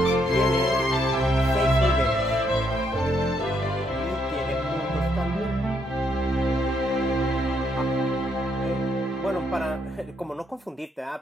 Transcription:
Already playing: F1 F2 A4
0.05 F4 C5 D6
0.27 C2 C3 E4 A4 C5 C6
0.51 E4 C5
0.72 C2 C3 G4
0.93 E4 C5 A5
1.14 C2 C3 E5 G5
1.37 E4 C5
1.59 C2 C3 E5
1.82 E4 C5 D5
2.03 A1 A2 C5
2.14 D5
2.27 E4 C5
2.48 A1 A2 C5 E5
2.70 E4 C5 G5
2.93 F1 F2 D4 A4 C5 A5
3.17 D4 C5
3.39 G1 G2 F4 G4 B4 E5
3.62 F4 B4 D5
3.88 C2 C3 E4 G4 C5 E5
4.13 E4 G4
4.37 C2 C3
4.50 D3
4.63 E4 G4
4.86 C2 E3
5.12 F3 E4 G4
5.36 C2 G3
5.62 A3 E4 G4
5.86 C2 C4 E4 G4 C5

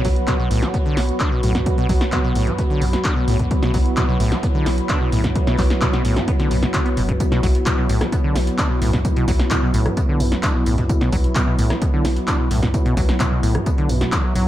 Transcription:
Already playing: F#3 B3 F#4 C#5 B5
0.05 B1 F#3, kick, open hi-hat
0.16 closed hi-hat
0.27 B2, kick, clap, closed hi-hat
0.39 B2
0.51 B1 A2, open hi-hat
0.63 F#3, snare, closed hi-hat
0.74 B3, kick, closed hi-hat
0.86 D3
0.97 B1 B2, snare, open hi-hat
1.09 closed hi-hat
1.20 D4, kick, clap, closed hi-hat
1.32 B2
1.43 B1 A2, mid tom, open hi-hat
1.55 B2, kick, snare, closed hi-hat, mid tom
1.66 kick, closed hi-hat
1.78 B2, closed hi-hat
1.89 B1 F#3, kick, open hi-hat
2.01 snare, closed hi-hat
2.12 B2, kick, clap, closed hi-hat
2.24 B2
2.35 B1 A2, open hi-hat
2.47 F#3, closed hi-hat, mid tom
2.58 B3, kick, closed hi-hat
2.70 D3
2.82 B1 B2, mid tom, open hi-hat
2.93 snare, closed hi-hat
3.04 D4, kick, clap, closed hi-hat
3.16 B2
3.28 B1 A2, mid tom, open hi-hat
3.39 B2, kick, closed hi-hat, mid tom
3.51 E4, kick, closed hi-hat
3.63 B2, snare, closed hi-hat
3.74 B1 F#3, kick, open hi-hat
3.86 closed hi-hat
3.97 B2, kick, clap, closed hi-hat
4.09 B2
4.20 B1 A2, open hi-hat
4.32 F#3, snare, closed hi-hat
4.43 B3, kick, closed hi-hat
4.55 D3
4.66 B1 B2, snare, open hi-hat
4.78 closed hi-hat
4.89 D4, kick, clap, closed hi-hat
5.01 B2
5.12 B1 A2, mid tom, open hi-hat
5.24 kick, snare, closed hi-hat, mid tom
5.35 kick, closed hi-hat
5.47 B2, snare, closed hi-hat
5.58 B1 F#3, kick, clap, open hi-hat
5.70 snare, closed hi-hat
5.81 B2, kick, clap, closed hi-hat
5.93 B2, snare, closed hi-hat
6.05 B1 A2, open hi-hat
6.16 F#3, snare, closed hi-hat, mid tom
6.28 B3, kick, closed hi-hat
6.39 D3, snare, closed hi-hat
6.51 B1 B2, mid tom, open hi-hat
6.63 B2, snare, closed hi-hat
6.74 D3, kick, clap, closed hi-hat
6.86 B3, closed hi-hat
6.97 F#1 B2, mid tom, open hi-hat
7.09 C#3, kick, closed hi-hat, mid tom
7.20 E4, kick, closed hi-hat, tambourine
7.32 B2, snare, closed hi-hat
7.43 B1 F#3, kick, open hi-hat, tambourine
7.55 closed hi-hat
7.66 B2, kick, snare, clap, closed hi-hat, tambourine
7.78 B2
7.89 B1 A2, open hi-hat, tambourine
8.01 F#3, cross-stick, snare, closed hi-hat
8.12 B3, kick, closed hi-hat, tambourine
8.24 D3
8.36 B1 B2, snare, open hi-hat, tambourine
8.47 closed hi-hat
8.58 D4, kick, snare, clap, closed hi-hat, tambourine
8.70 B2
8.82 B1 A2, mid tom, open hi-hat
8.93 kick, snare, closed hi-hat, mid tom
9.05 kick, closed hi-hat, tambourine
9.16 B2, closed hi-hat
9.28 B1 F#3, kick, open hi-hat, tambourine
9.39 snare, closed hi-hat
9.51 B2, kick, snare, clap, closed hi-hat, tambourine
9.63 B2
9.74 B1 A2, open hi-hat, tambourine
9.86 F#3, cross-stick, closed hi-hat, mid tom
9.97 B3, kick, closed hi-hat, tambourine
10.09 D3
10.20 B1 B2, mid tom, open hi-hat, tambourine
10.32 snare, closed hi-hat
10.43 D4, kick, snare, clap, closed hi-hat, tambourine
10.55 B2
10.66 B1 A2, mid tom, open hi-hat, tambourine
10.78 B2, kick, snare, closed hi-hat, mid tom
10.89 kick, closed hi-hat, tambourine
11.01 B2, snare, closed hi-hat
11.12 B1 F#3, kick, open hi-hat, tambourine
11.24 closed hi-hat
11.35 B2, kick, snare, clap, closed hi-hat, tambourine
11.47 B2
11.59 B1 A2, open hi-hat, tambourine
11.70 F#3, cross-stick, snare, closed hi-hat
11.82 B3, kick, closed hi-hat, tambourine
11.93 D3
12.05 B1 B2, snare, open hi-hat, tambourine
12.16 closed hi-hat
12.27 D4, kick, snare, clap, closed hi-hat, tambourine
12.40 B2
12.51 B1 A2, mid tom, open hi-hat
12.63 B2, kick, snare, closed hi-hat, mid tom
12.74 kick, closed hi-hat, tambourine
12.86 B2, closed hi-hat
12.97 B1 F#3, kick, open hi-hat, tambourine
13.09 snare, closed hi-hat
13.20 B2, kick, snare, clap, closed hi-hat, tambourine
13.32 B2
13.43 B1 A2, open hi-hat, tambourine
13.55 F#3, cross-stick, closed hi-hat, mid tom
13.66 B3, kick, closed hi-hat, tambourine
13.78 D3, closed hi-hat
13.89 B1 B2, mid tom, open hi-hat, tambourine
14.01 snare, closed hi-hat
14.12 E3, kick, snare, clap, closed hi-hat, tambourine
14.24 F#3
14.35 B1 F#3, mid tom, open hi-hat, tambourine

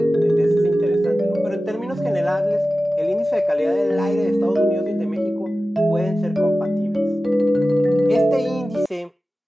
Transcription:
Already playing: D#3
0.00 C#4 A#4
0.14 E3 G#4
0.22 G#4
0.29 D4 G#4
0.37 G#4
0.44 F#3 G#4
0.51 G#4
0.57 F#4 G#4
0.65 G#4
0.73 D4 G#4
0.80 G#4
0.87 F#3 G#4
0.94 G#4
1.04 G#3 B4
1.19 F#3 D5
1.35 D4 C#5
1.51 F#4
1.66 D4
1.82 F#3
1.93 D3 F#3 C#4
1.98 D5
2.05 D5
2.11 D5
2.18 D5
2.25 D5
2.32 D5
2.37 D5
2.44 D5
2.51 D5
2.58 D5
2.64 D5
2.71 D5
2.78 D5
2.85 D5
2.92 D5
2.98 D5
3.05 D5
3.12 D5
3.18 D5
3.26 D5
3.33 D5
3.39 D5
3.45 D5
3.51 D5
3.58 C#4 A#4
3.65 C#4 A#4
3.72 C#4 A#4
3.79 C#4 A#4
3.85 C#4 A#4
3.90 F#3 A#4
3.95 C#4
3.99 C#4 A#4
4.05 A#4
4.11 C#4 A#4
4.18 C#4 A#4
4.23 G#3 C#4 A#4
4.33 C#4 A#4
4.40 C#4 A#4
4.47 C#4 A#4
4.55 E4 F#4 D#5
4.86 G#3
5.16 E4 C#5
5.46 G#3
5.76 E3 G#4 E5
6.06 G#3
6.36 D4 F#4 D5
6.65 G#3
6.95 D4 E4 C#5
7.25 G#3 D4 B4
7.32 D4 B4
7.40 D4 B4
7.47 D4 B4
7.55 D3 D4 B4
7.62 D4 B4
7.70 D4 B4
7.77 D4 B4
7.84 F#3 B4
7.88 D4 B4
7.96 D4 B4
8.03 D4 B4
8.15 D4 A4 E5
8.45 F#3
8.75 D4 F#4 D5

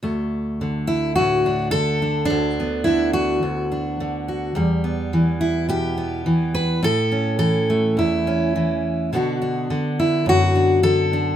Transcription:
0.03 D2 A3
0.61 D3
0.87 E4
1.16 A2 F#4
1.46 D4
1.71 D3 A4
2.02 D4
2.25 D4
2.30 D2
2.60 B3
2.84 D3 E4
3.13 F#4
3.43 D2
3.72 D4
4.00 D3
4.28 F#4
4.55 E2 G3
4.84 B3
5.13 E3
5.41 E4
5.69 B2 G4
5.98 B3
6.26 E3
6.55 B4
6.83 A2 A4
7.12 C#4
7.39 E3 A4
7.70 A3
7.97 E2 E4
8.27 C#4
8.56 E3
9.13 B2 D3 B3 D4 F#4
9.42 D4
9.70 D3
10.00 E4
10.26 F#2 F#4
10.55 D4
10.83 D3 A4
11.13 D4

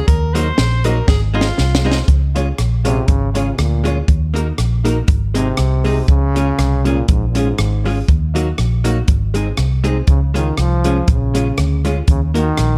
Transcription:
0.07 D#2 A#4, kick, closed hi-hat
0.34 F#3 A#3 D#4 F#4 A#4 C5 D#5, closed hi-hat
0.58 A#1, snare, closed hi-hat
0.84 F#3 A#3 D#4 F#4 A#4 D#5, closed hi-hat
1.07 G#1 G#4, muted hollow-body jazz guitar stroke, kick, snare
1.34 G#3 C4 D#4 F4 G#4 C5 D#5
1.41 snare
1.58 C2, snare
1.75 snare
1.84 G#3 C4 D#4 G#4 C5 D#5
1.92 snare
2.08 C#2, kick, closed hi-hat
2.35 G#3 C#4 F4 G#4 C#5, closed hi-hat
2.58 A#1, cross-stick, closed hi-hat
2.84 C3 G#3 C#4 F4 G#4 C#5, closed hi-hat
3.06 G#1 C#3, muted hollow-body jazz guitar stroke, kick, closed hi-hat
3.33 C#3 G#3 C#4 F4 G#4 C#5, closed hi-hat
3.58 D2 A#2, cross-stick, closed hi-hat
3.84 G#3 C#4 F4 G#4 C#5, closed hi-hat
4.08 D#2, kick, closed hi-hat
4.34 A#3 D#4 F#4 A#4, closed hi-hat
4.58 A#1, cross-stick, closed hi-hat
4.84 A#3 D#4 F#4 A#4, closed hi-hat
5.07 G#1, muted hollow-body jazz guitar stroke, kick, closed hi-hat
5.34 C3 G#3 C4 D#4 G#4, closed hi-hat
5.57 C2, cross-stick, closed hi-hat
5.84 G#3 C4 D#4 G#4, open hi-hat
6.08 C#2 C#3, kick, closed hi-hat
6.34 G#3 C#4 F4 G#4, closed hi-hat
6.58 C2, cross-stick, closed hi-hat
6.84 A#2 G#3 C#4 F4 G#4, closed hi-hat
7.08 A#1 G#2, muted hollow-body jazz guitar stroke, kick, closed hi-hat
7.29 A#2
7.35 G#2 G#3 C#4 F4 G#4, closed hi-hat
7.58 G#1, cross-stick, closed hi-hat
7.84 G#3 C#4 F4 G#4, open hi-hat
8.08 D#2, kick, closed hi-hat
8.34 F#3 A#3 D#4 F#4, closed hi-hat
8.58 A#1, cross-stick, closed hi-hat
8.84 F#3 A#3 D#4 F#4, closed hi-hat
9.08 G#1, muted hollow-body jazz guitar stroke, kick, closed hi-hat
9.34 G#3 C4 D#4 G#4, closed hi-hat
9.57 C2, cross-stick, closed hi-hat
9.84 G#3 C4 D#4 G#4, closed hi-hat
10.07 C#2 C#3, kick, closed hi-hat
10.34 D#3 G#3 C#4 F4 G#4, closed hi-hat
10.57 C2 F3, cross-stick, closed hi-hat
10.84 G#3 C#4 F4 G#4, closed hi-hat
11.08 A#1 C#3, kick, closed hi-hat
11.34 G#3 C#4 F4 G#4, closed hi-hat
11.58 D2, cross-stick, closed hi-hat
11.85 G#3 C#4 F4 G#4, closed hi-hat
12.08 D#2 C#3, kick, closed hi-hat
12.34 D#3 A#3 D#4 F#4 A#4, closed hi-hat
12.57 A#1, cross-stick, closed hi-hat

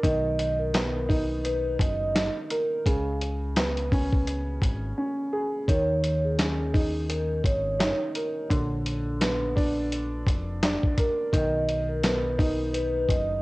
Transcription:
0.03 B1 D#3 D#5, kick, closed hi-hat
0.39 closed hi-hat
0.59 A#4
0.74 B3, snare, clap, closed hi-hat
1.09 D#4, kick, open hi-hat
1.44 B4, closed hi-hat
1.79 F#1 D#5, kick, closed hi-hat
2.15 D#4, snare, clap, closed hi-hat
2.50 A#4, closed hi-hat
2.86 C#2 C#3, kick, closed hi-hat
3.21 closed hi-hat
3.56 B3, snare, clap, closed hi-hat
3.77 closed hi-hat
3.92 C#4, kick, open hi-hat
4.13 kick
4.27 closed hi-hat
4.62 G#1, kick, closed hi-hat
4.98 C#4
5.33 G#4
5.68 D#2 D#3 C#5, kick, closed hi-hat
6.04 closed hi-hat
6.24 G#4
6.38 C#4, snare, clap, closed hi-hat
6.74 D#4, kick, open hi-hat
7.09 A#4, closed hi-hat
7.44 G#1 C#5, kick, closed hi-hat
7.79 D#4, snare, clap, closed hi-hat
8.15 A#4, closed hi-hat
8.50 A#1 D3, kick, closed hi-hat
8.86 closed hi-hat
9.21 B3, snare, clap, closed hi-hat
9.56 D4, kick, open hi-hat
9.92 closed hi-hat
10.26 F1, kick, closed hi-hat
10.63 D4, snare, clap, closed hi-hat
10.83 kick
10.98 A#4, kick, closed hi-hat
11.33 B1 D#3 D#5, kick, closed hi-hat
11.69 closed hi-hat
11.88 A#4
12.03 B3, snare, clap, closed hi-hat
12.39 D#4, kick, open hi-hat
12.73 B4, closed hi-hat
13.09 F#1 D#5, kick, closed hi-hat

